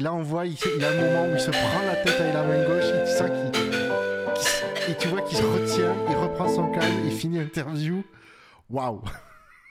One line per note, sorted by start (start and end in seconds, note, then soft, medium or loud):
0.61 0.81 A4 medium
0.80 1.51 C5 medium
0.98 1.68 C3 medium
0.98 1.34 E4 medium
0.98 1.34 G4 medium
0.98 1.34 C5 medium
0.98 1.33 E5 medium
0.98 1.34 G5 medium
1.34 1.92 C4 soft
1.34 1.92 E4 soft
1.34 1.53 E4 medium
1.34 1.93 G4 soft
1.34 1.53 C5 medium
1.34 1.52 E5 soft
1.34 1.53 G5 medium
1.52 1.71 E4 soft
1.52 1.71 C5 soft
1.52 2.03 D5 loud
1.52 1.71 G5 soft
1.72 2.42 G2 medium
1.72 2.07 E4 medium
1.72 2.07 G4 medium
1.72 2.07 C5 medium
1.72 2.06 E5 medium
1.72 2.08 G5 medium
2.06 2.37 C4 soft
2.06 2.25 E4 soft
2.06 2.37 E4 soft
2.06 2.37 G4 soft
2.06 3.55 C5 loud
2.06 2.24 C5 medium
2.06 2.25 E5 soft
2.06 2.23 G5 medium
2.25 2.44 E4 soft
2.25 2.41 C5 soft
2.25 2.43 G5 medium
2.42 3.15 F2 medium
2.42 2.78 A4 medium
2.42 2.79 C5 medium
2.42 2.79 F5 medium
2.79 3.39 A3 soft
2.79 3.39 C4 soft
2.79 3.40 F4 soft
2.79 2.97 A4 medium
2.79 2.96 C5 medium
2.79 2.96 F5 medium
2.97 3.14 C5 soft
2.97 3.14 F5 medium
3.15 3.88 C3 medium
3.15 3.52 A4 medium
3.15 3.52 C5 medium
3.15 3.52 F5 medium
3.53 3.83 A3 soft
3.53 3.83 C4 soft
3.53 3.83 F4 soft
3.53 3.71 A4 medium
3.53 3.73 A4 medium
3.53 3.70 C5 medium
3.53 3.69 F5 medium
3.70 4.44 B4 medium
3.70 3.88 C5 soft
3.70 3.89 F5 soft
3.89 4.61 G2 medium
3.89 4.25 G4 medium
3.89 4.25 B4 medium
3.89 4.25 D5 medium
3.89 4.24 G5 medium
3.89 4.26 B5 medium
4.26 4.84 G3 soft
4.26 4.85 B3 soft
4.26 4.85 D4 soft
4.26 4.44 B4 medium
4.26 4.43 D5 medium
4.26 4.44 G5 medium
4.26 4.42 B5 medium
4.44 4.61 B4 soft
4.44 4.61 D5 soft
4.44 4.74 D5 medium
4.44 4.61 B5 soft
4.62 5.33 D3 medium
4.62 4.98 G4 medium
4.62 4.97 B4 medium
4.62 4.97 D5 medium
4.62 4.96 G5 medium
4.62 4.97 B5 medium
4.75 4.82 E5 medium
4.80 4.98 D5 medium
4.98 5.28 G3 soft
4.98 5.28 B3 soft
4.98 5.29 D4 soft
4.98 5.17 B4 medium
4.98 5.09 B4 medium
4.98 5.16 D5 medium
4.98 5.16 G5 medium
4.98 5.15 B5 medium
5.17 5.34 B4 soft
5.17 5.34 D5 soft
5.17 5.34 B5 soft
5.34 6.06 A2 medium
5.34 5.69 E4 medium
5.34 5.69 A4 medium
5.34 6.41 A4 medium
5.34 5.71 C5 medium
5.34 5.69 E5 medium
5.34 5.70 A5 medium
5.70 6.30 A3 soft
5.70 6.30 C4 soft
5.70 5.88 E4 soft
5.70 6.30 E4 soft
5.70 5.88 A4 medium
5.70 5.89 E5 soft
5.70 5.86 A5 medium
5.88 6.05 E4 soft
5.88 6.05 A4 soft
5.88 6.06 A5 soft
6.06 6.79 E2 medium
6.06 6.42 E4 medium
6.06 6.43 A4 medium
6.06 6.43 C5 medium
6.06 6.42 E5 medium
6.06 6.44 A5 medium
6.43 6.73 A3 soft
6.43 6.73 C4 soft
6.43 6.61 E4 medium
6.43 6.74 E4 soft
6.43 6.61 A4 medium
6.43 6.62 E5 medium
6.43 6.60 A5 medium
6.61 6.79 E4 soft
6.61 6.80 A4 medium
6.61 6.80 A5 medium
6.79 7.14 A2 soft
6.79 7.14 E3 soft
6.79 7.14 A3 soft
6.79 7.15 C4 soft
6.79 7.09 E4 medium
6.79 7.15 E4 medium
6.79 7.10 A4 medium
6.79 7.09 C5 medium
6.79 7.09 E5 medium
6.79 7.10 A5 medium